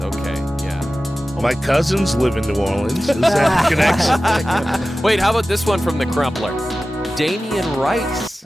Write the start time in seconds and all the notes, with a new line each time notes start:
Already playing: C#2 C#3 E3 G#3 C#4
0.01 closed hi-hat
0.11 C#3 E3 G#3 C#4, closed hi-hat
0.24 closed hi-hat
0.36 closed hi-hat
0.47 closed hi-hat
0.59 closed hi-hat
0.70 closed hi-hat
0.80 C#3 E3 G#3 C#4, closed hi-hat
0.93 closed hi-hat
1.05 closed hi-hat
1.16 closed hi-hat
1.28 closed hi-hat
1.39 closed hi-hat
1.51 closed hi-hat
1.62 closed hi-hat
1.74 closed hi-hat
1.86 closed hi-hat
1.96 C#3 E3 G#3 C#4, closed hi-hat
2.09 closed hi-hat
2.20 closed hi-hat
2.32 closed hi-hat
2.43 closed hi-hat
2.55 closed hi-hat
2.65 E2 B2 E3 G#3 B3, closed hi-hat
2.78 closed hi-hat
2.89 closed hi-hat
3.01 closed hi-hat
3.12 closed hi-hat
3.24 closed hi-hat
3.36 closed hi-hat
3.47 closed hi-hat
3.59 closed hi-hat
3.70 closed hi-hat
3.80 B2 E3 G#3 B3, closed hi-hat
3.93 closed hi-hat
4.05 closed hi-hat
4.16 closed hi-hat
4.28 closed hi-hat
4.39 closed hi-hat
4.50 B2 E3 G#3 B3, closed hi-hat
4.62 closed hi-hat
4.74 closed hi-hat
4.86 closed hi-hat
4.97 closed hi-hat
5.09 closed hi-hat
5.20 closed hi-hat
5.32 closed hi-hat
5.43 closed hi-hat, swell
5.55 closed hi-hat
5.65 B2 E3 G#3 B3, closed hi-hat
5.78 closed hi-hat
5.89 closed hi-hat
6.01 closed hi-hat
6.12 closed hi-hat
6.24 closed hi-hat
6.34 B1 B2 F#3 B3 D#4 F#4 B4 D#5 F#5, kick, snare, closed hi-hat, riser
6.47 closed hi-hat
6.59 open hi-hat
6.70 B1 D#4 F#4 B4 F#5, snare, closed hi-hat
6.82 kick, closed hi-hat
6.93 closed hi-hat
7.05 B1 D#4 F#4 B4 D#5 F#5, snare, open hi-hat
7.16 closed hi-hat
7.28 kick, snare, closed hi-hat
7.39 closed hi-hat
7.50 B1 B2 F#3 B3 D#4 F#4 B4 D#5 F#5, open hi-hat
7.62 snare, closed hi-hat
7.74 kick, closed hi-hat
7.85 B1 D#4 F#4 B4 D#5 F#5, closed hi-hat
7.97 open hi-hat
8.09 closed hi-hat
8.19 B2 F#3 B3 D#4 F#4 B4 D#5 F#5, kick, snare, closed hi-hat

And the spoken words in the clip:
Okay, yeah. My cousins live in New Orleans. Is that a connection? Wait, how about this one from the Crumpler? Damien Rice.